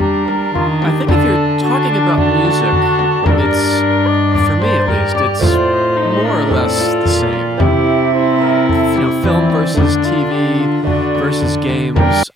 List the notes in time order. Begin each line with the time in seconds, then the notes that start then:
Already playing: G3 A#3 D4
0.00 D4 G4 A#5, frame drum
0.26 A#4, frame drum
0.55 D#3 F4, frame drum
0.82 G4, frame drum
1.07 D3 A3 D4 A4 A5, frame drum
1.63 D4 F#4 A5
1.91 D4
2.14 A3 D4 F#4, frame drum
2.18 D4 A5
2.45 frame drum
2.72 frame drum
2.99 frame drum
3.23 G2 A#3 D4 A#4, frame drum
3.27 G2 D5
3.33 A4
3.38 A#4
3.81 D5
4.06 D5 D#5
4.33 D5, frame drum
4.61 C5, frame drum
4.87 G4 A#4, frame drum
5.15 D5, frame drum
5.39 A3 C4 F4 C5, frame drum
5.43 A2 F4 D5
5.72 D#5
5.97 D#4 D#5
6.24 D4 A#4
6.48 A3 C4 F4 A4, frame drum
6.54 D5
6.78 F4, frame drum
7.05 A#2 D5, frame drum
7.33 frame drum
7.58 C3 C4 E4 G4, frame drum
7.63 E5
8.15 E4 C5
8.41 A#4
8.69 A4, frame drum
8.96 G4, frame drum
9.23 E3 C4 E4 D5, frame drum
9.50 E4, frame drum
9.75 D3 A3 D4, frame drum
10.05 F4
10.32 G4
10.59 F4
10.83 D3 A3 D4 F#4, frame drum
10.88 D5
11.15 frame drum
11.42 frame drum
11.69 frame drum
11.96 G3 A#3 D4 A#4 G5, frame drum